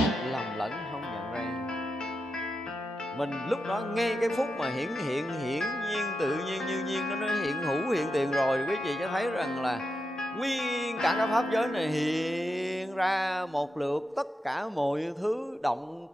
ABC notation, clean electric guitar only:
X:1
M:4/4
L:1/8
Q:1/4=90
K:F
V:1 name="Clean electric guitar"
F, A E F, C E A E | F, A D F, B, D A D | F, _A _D F, C D A D | F, _A _D F, C D A D |
[F,CEA]8 |]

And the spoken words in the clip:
lầm lẫn, không nhận ra. Mình lúc đó ngay cái phút mà hiển hiện, hiển nhiên, tự nhiên, như nhiên, nó nó hiện hữu hiện tiền rồi, quý vị sẽ thấy rằng là nguyên cả cái pháp giới này hiện ra một lượt tất cả mọi thứ động